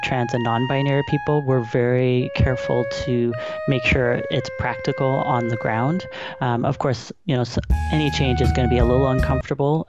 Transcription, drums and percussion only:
7.70 kick medium
7.70 crash medium
8.07 closed hi-hat soft
8.44 cross-stick medium
8.44 closed hi-hat medium
8.81 kick medium
8.81 closed hi-hat soft
9.18 closed hi-hat medium

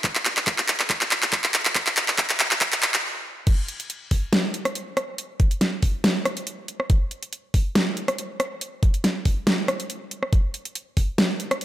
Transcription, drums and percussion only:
0.04 kick loud
0.04 clap medium
0.04 closed hi-hat medium
0.15 clap medium
0.25 clap medium
0.25 closed hi-hat medium
0.37 clap medium
0.37 closed hi-hat medium
0.47 kick loud
0.47 clap medium
0.47 closed hi-hat medium
0.58 clap medium
0.68 clap loud
0.68 closed hi-hat medium
0.80 clap medium
0.90 kick loud
0.90 clap loud
0.90 closed hi-hat medium
1.01 clap medium
1.11 clap loud
1.11 closed hi-hat medium
1.22 clap medium
1.22 closed hi-hat medium
1.33 kick loud
1.33 clap loud
1.33 closed hi-hat medium
1.44 clap medium
1.54 clap loud
1.54 closed hi-hat medium
1.65 clap medium
1.75 kick loud
1.75 clap loud
1.75 closed hi-hat medium
1.87 clap medium
1.97 clap loud
1.97 closed hi-hat medium
2.08 clap medium
2.08 closed hi-hat medium
2.18 kick loud
2.18 clap loud
2.18 closed hi-hat medium
2.30 clap loud
2.40 clap loud
2.40 closed hi-hat medium
2.51 clap medium
2.61 kick loud
2.61 clap loud
2.61 closed hi-hat medium
2.72 clap loud
2.83 clap loud
2.83 closed hi-hat medium
2.94 clap medium
2.94 closed hi-hat medium
3.47 kick loud
3.47 closed hi-hat medium
3.47 crash loud
3.68 closed hi-hat medium
3.80 closed hi-hat medium
3.90 closed hi-hat medium
4.11 kick medium
4.11 open hi-hat loud
4.33 snare loud
4.33 closed hi-hat medium
4.54 closed hi-hat medium
4.65 cross-stick medium
4.65 closed hi-hat medium
4.75 closed hi-hat medium
4.97 cross-stick medium
4.97 closed hi-hat medium
5.18 closed hi-hat medium
5.40 kick loud
5.40 closed hi-hat medium
5.51 closed hi-hat medium
5.61 snare medium
5.61 closed hi-hat medium
5.82 kick medium
5.82 open hi-hat medium
6.04 snare loud
6.04 closed hi-hat medium
6.25 cross-stick medium
6.25 closed hi-hat medium
6.37 closed hi-hat medium
6.47 closed hi-hat medium
6.68 closed hi-hat medium
6.80 cross-stick medium
6.90 kick loud
6.90 closed hi-hat medium
7.11 closed hi-hat medium
7.23 closed hi-hat medium
7.33 closed hi-hat medium
7.54 kick medium
7.54 open hi-hat medium
7.75 snare loud
7.75 closed hi-hat medium
7.97 closed hi-hat medium
8.08 cross-stick medium
8.08 closed hi-hat medium
8.18 closed hi-hat medium
8.40 cross-stick medium
8.40 closed hi-hat medium
8.61 closed hi-hat medium
8.83 kick loud
8.83 closed hi-hat medium
8.94 closed hi-hat medium
9.04 snare medium
9.04 closed hi-hat medium
9.25 kick medium
9.25 open hi-hat medium
9.47 snare loud
9.47 closed hi-hat medium
9.68 cross-stick medium
9.68 closed hi-hat medium
9.80 closed hi-hat medium
9.90 closed hi-hat medium
10.11 closed hi-hat medium
10.23 cross-stick medium
10.33 kick loud
10.33 closed hi-hat medium
10.54 closed hi-hat medium
10.65 closed hi-hat medium
10.75 closed hi-hat medium
10.97 kick medium
10.97 open hi-hat loud
11.18 snare loud
11.18 closed hi-hat medium
11.40 closed hi-hat medium
11.51 cross-stick medium
11.51 closed hi-hat medium
11.61 closed hi-hat medium

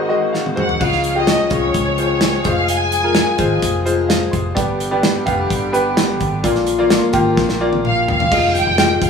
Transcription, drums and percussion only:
0.34 snare soft
0.46 high tom medium
0.57 mid tom medium
0.69 floor tom medium
0.81 kick loud
0.81 crash medium
0.92 snare soft
1.04 closed hi-hat medium
1.27 snare loud
1.27 closed hi-hat medium
1.50 kick medium
1.50 closed hi-hat medium
1.74 kick medium
1.74 closed hi-hat medium
1.98 closed hi-hat medium
2.21 snare loud
2.21 closed hi-hat medium
2.44 kick medium
2.44 closed hi-hat medium
2.68 closed hi-hat medium
2.92 closed hi-hat medium
3.15 snare loud
3.15 closed hi-hat medium
3.38 kick medium
3.38 closed hi-hat medium
3.62 kick medium
3.62 closed hi-hat medium
3.86 closed hi-hat medium
4.10 snare loud
4.10 closed hi-hat medium
4.33 kick medium
4.33 closed hi-hat medium
4.57 kick loud
4.57 closed hi-hat medium
4.80 closed hi-hat medium
5.03 snare loud
5.03 closed hi-hat medium
5.27 kick medium
5.27 closed hi-hat medium
5.50 kick medium
5.50 closed hi-hat medium
5.74 closed hi-hat medium
5.97 snare loud
5.97 closed hi-hat medium
6.20 kick medium
6.20 closed hi-hat medium
6.44 kick loud
6.44 closed hi-hat medium
6.55 snare soft
6.66 closed hi-hat medium
6.90 snare loud
6.90 closed hi-hat medium
7.13 kick medium
7.13 closed hi-hat medium
7.37 kick medium
7.37 snare medium
7.49 snare soft
7.73 high tom medium
7.85 mid tom medium
8.08 floor tom medium
8.20 floor tom medium
8.32 kick loud
8.32 crash medium
8.55 hi-hat pedal medium
8.55 open hi-hat medium
8.78 snare loud
8.78 hi-hat pedal medium
8.78 open hi-hat medium
9.02 kick medium
9.02 hi-hat pedal medium
9.02 open hi-hat medium

